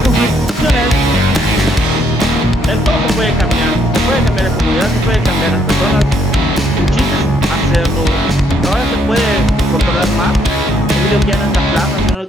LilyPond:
<<
  \new Staff \with { instrumentName = "Analog synth pad" } { \time 4/4 \key ees \minor \tempo 4 = 138 <ees' ges' bes'>1 | <ees' bes' f''>1~ | <ees' bes' f''>1 | <ges des' aes'>1~ |
<ges des' aes'>1 | <aes' ees''>1~ | <aes' ees''>1 | }
  \new Staff \with { instrumentName = "Distorted electric guitar" } { \clef bass \time 4/4 \key ees \minor ees,16 bes,16 ees,8 r16 ees,16 des8 des8 ges,8 ees,16 aes,16 ges,8 | <ees, bes, ees>8 <ees, bes,>8 <ees, bes, ees>8 <ees, bes,>8 <ees, bes,>8 <ees, bes, ees>8 <ees, bes,>8 <ees, bes,>8 | <ees, bes, ees>8 <ees, bes,>8 <ees, bes, ees>8 <ees, bes,>8 <ees, bes,>8 <ees, bes, ees>8 <ees, bes,>8 <ees, bes,>8 | <ges, des ges>8 <ges, des>8 <ges, des ges>8 <ges, des>8 <ges, des>8 <ges, des ges>8 <ges, des>8 <ges, des>8 |
<ges, des ges>8 <ges, des>8 <ges, des ges>8 <ges, des>8 <ges, des>8 <ges, des ges>8 <ges, des>8 <ges, des>8 | <des aes des'>8 <des aes>8 <des aes des'>8 <des aes>8 <des aes>8 <des aes des'>8 <des aes>8 <des aes>8 | <des aes des'>8 <des aes>8 <des aes des'>8 <des aes>8 <des aes>8 <des aes des'>8 <des aes>8 <des aes>8 | }
  \new Staff \with { instrumentName = "Overdriven electric guitar" } { \clef bass \time 4/4 \key ees \minor ees,16 bes,16 ees,8 r16 ees,16 des8 des8 ges,8 ees,16 aes,16 ges,8 | <ees, bes, ees>8 <ees, bes,>8 <ees, bes, ees>8 <ees, bes,>8 <ees, bes,>8 <ees, bes, ees>8 <ees, bes,>8 <ees, bes,>8 | <ees, bes, ees>8 <ees, bes,>8 <ees, bes, ees>8 <ees, bes,>8 <ees, bes,>8 <ees, bes, ees>8 <ees, bes,>8 <ees, bes,>8 | <ges, des ges>8 <ges, des>8 <ges, des ges>8 <ges, des>8 <ges, des>8 <ges, des ges>8 <ges, des>8 <ges, des>8 |
<ges, des ges>8 <ges, des>8 <ges, des ges>8 <ges, des>8 <ges, des>8 <ges, des ges>8 <ges, des>8 <ges, des>8 | <des aes des'>8 <des aes>8 <des aes des'>8 <des aes>8 <des aes>8 <des aes des'>8 <des aes>8 <des aes>8 | <des aes des'>8 <des aes>8 <des aes des'>8 <des aes>8 <des aes>8 <des aes des'>8 <des aes>8 <des aes>8 | }
  \new Staff \with { instrumentName = "Distorted electric guitar" } { \clef bass \time 4/4 \key ees \minor ees,16 bes,16 ees,8 r16 ees,16 des8 des8 ges,8 ees,16 aes,16 ges,8 | r1 | r1 | r1 |
r1 | r1 | r1 | }
  \new Staff \with { instrumentName = "Fingered electric bass" } { \clef bass \time 4/4 \key ees \minor ees,,16 bes,,16 ees,,8 r16 ees,,16 des,8 des,8 ges,,8 ees,,16 aes,,16 ges,,8 | ees,,8 ees,8 ees,,8 bes,,8 ees,,8 des,8 bes,,8 ees,,8 | ees,,8 bes,,8 ees,,8 ees,,8 ees,,8 ees,,8 ees,,8 aes,,8 | ges,,8 ges,8 ges,,8 des,8 ges,,8 ees,8 des,8 ges,,8 |
ges,,8 des,8 ges,,8 ges,,8 ges,,8 ges,,8 ges,,8 ees,,8 | des,8 des,8 des,8 aes,,8 des,8 ces,8 aes,,8 des,8 | des,8 aes,,8 des,8 des,8 des,8 des,8 des,8 ges,,8 | }
  \new DrumStaff \with { instrumentName = "Drums" } \drummode { \time 4/4 <hho bd>4 <hho sn>8 bd8 <hho bd>4 <hho sn>8 sn16 sn16 | <cymc bd>4 <hho sn>8. bd16 <hho bd>8 bd8 <hho sn>8. bd16 | <hho bd>4 <hho sn>8. bd16 <hho bd>8 bd8 <hho sn>8. bd16 | <hho bd>4 <hho sn>8. bd16 <hho bd>8 bd8 <hho sn>8. bd16 |
<hho bd>4 <hho sn>8. bd16 <hho bd>8 bd8 sn16 bd16 toml16 sn16 | <hho bd>4 <hho sn>8. bd16 <hho bd>8 bd8 <hho sn>8. bd16 | <hho bd>4 <hho sn>8. bd16 <hho bd>8 bd8 <hho sn>8. bd16 | }
>>